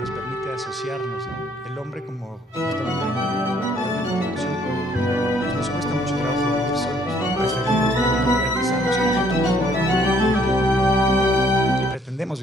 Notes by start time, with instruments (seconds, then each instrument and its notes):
0.02 double bass section G1, cello section G2, viola section G4, violin section A4, oboe A4
0.66 violin section D4 G4, oboe G4
1.29 cello section D2, double bass section D2
1.92 violin section D4
2.54 double bass section G1, cello section E3, french horn section E3, viola section B3 B4, clarinet E4, oboe E5, violin section E5 E6, flute E5
2.70 viola section D4 D5
2.85 cello section F#3, french horn section F#3, viola section B3 B4, clarinet F#4, flute F#5, violin section F#5 F#6
3.00 cello section A3, french horn section A3, viola section D4 D5, clarinet A4, flute A5, violin section A5 A6
3.15 french horn section G3, cello section G3, viola section B3 B4, clarinet G4, flute G5, violin section G5 G6
3.31 viola section D4 D5
3.45 cello section G3, french horn section G3, viola section B3 B4, clarinet G4, violin section G5 G6, flute G5
3.61 french horn section B3, cello section B3, viola section D4 D5, clarinet B4, violin section B5 B6, flute B5
3.76 double bass section F#1, french horn section A3, cello section A3, viola section F#4 A4, clarinet A4, oboe D5, flute A5, violin section A5 A6
3.91 viola section D4 F#4
4.05 french horn section F#3, cello section F#3, viola section F#4 A4, clarinet F#4, violin section F#5 F#6, flute F#5
4.20 french horn section E3, cello section E3, viola section D4 F#4, clarinet E4, violin section E5 E6, flute E5
4.34 cello section D3, french horn section D3, clarinet D4, viola section F#4 A4, flute D5, violin section D5 D6, oboe A5
4.50 viola section D4 F#4
4.65 french horn section C3, cello section C3, clarinet C4, viola section F#4 A4, violin section C5 C6, flute C5
4.81 viola section D4 F#4
4.94 double bass section G1, timpani G2, cello section B2, french horn section B2, viola section B3 B4, clarinet B3, flute B4, violin section B4 B5, oboe G5
5.10 viola section D4 D5
5.26 viola section B3 B4
5.41 french horn section E3, cello section E3, viola section D4 D5, clarinet E4, violin section E5 E6, flute E5
5.55 cello section D3, french horn section D3, viola section B3 B4, clarinet D4, violin section D5 D6, flute D5, oboe E5
5.71 viola section D4 D5
5.85 viola section B3 B4, oboe D5
6.00 viola section D4 D5
6.16 viola section B3 B4
6.31 viola section D4 D5
6.45 viola section B3 B4
6.61 viola section D4 D5
6.76 viola section B3 B4
6.91 viola section D4 D5
7.06 french horn section E3, cello section E3, viola section B3 B4, clarinet E4, flute E5, violin section E5 E6
7.21 french horn section F#3, cello section F#3, viola section D4 D5, clarinet F#4, flute F#5, violin section F#5 F#6
7.36 double bass section C2, cello section G3, french horn section G3, viola section C4 G4, clarinet G4, oboe E5, flute G5, violin section G5 G6
7.51 viola section E4 C5
7.65 cello section A3, french horn section A3, viola section C4 G4, clarinet A4, flute A5, violin section A5 A6
7.82 viola section E4 C5
7.94 cello section B3, french horn section B3, viola section C4 G4, clarinet B4, violin section B5 B6, flute B5
8.10 viola section E4 C5
8.24 cello section B3, french horn section B3, viola section C4 G4, clarinet B4, violin section B5 B6, flute B5
8.41 viola section E4 C5
8.55 double bass section B1, viola section B3 G4, french horn section C4, cello section C4, clarinet C5, oboe G5, flute C6, violin section C6 C7
8.70 viola section D4 B4
8.84 viola section B3 G4, french horn section B3, cello section B3, clarinet B4, flute B5, violin section B5 B6
9.00 viola section D4 B4
9.15 french horn section G3, cello section G3, viola section B3 G4, clarinet G4, flute G5, violin section G5 G6
9.30 cello section E3, french horn section E3, viola section D4 B4, clarinet E4, flute E5, violin section E5 E6
9.43 french horn section F#3, cello section F#3, viola section B3 G4, clarinet F#4, flute F#5, violin section F#5 F#6
9.58 french horn section D3, cello section D3, viola section D4 B4, clarinet D4, flute D5, violin section D5 D6
9.73 double bass section C2, french horn section E3, cello section E3, viola section G3 E4, clarinet E4, flute E5, violin section E5 E6, oboe A5
9.88 french horn section F#3, cello section F#3, viola section C4 G4, clarinet F#4, flute F#5, violin section F#5 F#6
10.03 viola section G3 E4, cello section G3, french horn section G3, clarinet G4, violin section G5 G6, flute G5
10.18 french horn section A3, cello section A3, viola section C4 G4, clarinet A4, violin section A5 A6, flute A5
10.33 viola section G3 E4, french horn section G3, cello section G3, clarinet G4, violin section G5 G6, flute G5, oboe G5
10.48 viola section C4 G4
10.62 viola section G3 E4
10.78 viola section C4 G4
10.92 viola section G3 E4
11.06 viola section C4 G4
11.22 viola section G3 E4
11.36 viola section C4 G4
11.51 viola section G3 E4
11.67 viola section C4 G4
11.81 viola section G3 E4